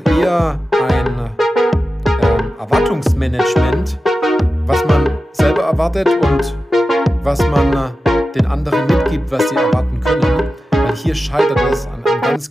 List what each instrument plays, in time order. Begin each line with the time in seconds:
0.06 808-style bass A#1, synth stab C#4 D#4 B4, kick
0.23 cross-stick
0.39 808-style bass G#1
0.72 synth stab G#4 A#4, cross-stick
0.89 808-style bass F#1, synth stab B3 G#4 A#4, kick
1.06 cross-stick
1.39 synth stab G#4 A#4
1.56 synth stab B3 G#4 A#4
1.73 808-style bass G#1, kick
2.05 synth stab G#4 A#4, kick
2.22 808-style bass F#1, synth stab B3 G#4 A#4, kick
2.39 cross-stick
2.72 808-style bass F#1, synth stab B3 G#4 A#4, cross-stick
3.06 808-style bass D#2, kick
3.39 synth stab F#4 A#4, cross-stick
3.56 808-style bass C#2, synth stab D#4 F#4 A#4, kick
3.73 cross-stick
4.06 synth stab F#4 A#4, cross-stick
4.22 synth stab D#4 F#4 A#4
4.39 808-style bass D#2, kick
4.72 synth stab F#4 A#4
4.89 808-style bass C#2, synth stab D#4 F#4 A#4, kick
5.06 cross-stick
5.39 808-style bass C#2, synth stab D#4 F#4 A#4, kick
5.56 cross-stick
5.73 808-style bass A#1
6.06 synth stab F4 A#4, cross-stick
6.22 808-style bass G#1, synth stab C#4 F4 G#4, kick
6.39 cross-stick
6.72 synth stab F4 A#4
6.89 synth stab C#4 F4 A#4
7.06 808-style bass A#1, kick
7.39 synth stab F4 A#4, kick
7.56 808-style bass G#1, synth stab C#4 F4 A#4, kick
7.73 cross-stick
8.06 808-style bass G#1, synth stab C#4 F4 A#4, cross-stick
8.39 808-style bass B1, kick
8.72 synth stab D#4 B4, cross-stick
8.89 808-style bass A#1, synth stab C#4 D#4 B4, kick
9.06 cross-stick
9.39 synth stab D#4 B4, cross-stick
9.56 synth stab C#4 D#4 B4
9.73 808-style bass B1, kick
10.06 synth stab D#4 B4
10.22 808-style bass A#1, synth stab C#4 D#4 B4, kick
10.39 cross-stick
10.72 808-style bass A#1, synth stab C#4 D#4 G#4, kick
10.89 cross-stick
11.06 808-style bass G#1
11.39 synth stab G#4 A#4, cross-stick
11.56 808-style bass F#1, synth stab B3 G#4 C#5
11.72 cross-stick
12.05 synth stab G#4 A#4
12.22 synth stab B3 G#4 A#4